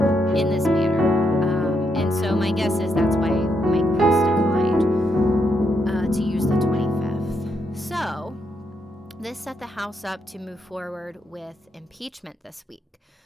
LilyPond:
<<
  \new Staff \with { instrumentName = "Grand piano" } { \time 6/8 \key fis \minor \tempo 4. = 48 cis'4 e'8 fis'4 r8 | r4. e'4 fis'8 | gis'8. fis'16 e'8 fis'4 r8 | fis'2.~ |
fis'2. | }
  \new Staff \with { instrumentName = "Grand piano" } { \time 6/8 \key fis \minor << { fis,8 <d fis cis'>8 <d fis cis'>8 fis,8 <d fis cis'>8 <d fis cis'>8 | fis,8 <fis gis a e'>8 <fis cis' e' gis'>8 cis,8 <fis cis' e' gis'>8 <e fis e'>8 | fis,8 <fis gis a b e'>8 <fis a b e' gis'>8 cis,8 <fis a b e' gis'>8 <e fis a b e'>8 | <fis, cis gis a b e'>2.~ |
<fis, cis gis a b e'>2. | } \\ { a4. <a cis'>4. | r4. <gis a>4. | <b e'>4. <a b>4. | r2. |
r2. | } >> }
>>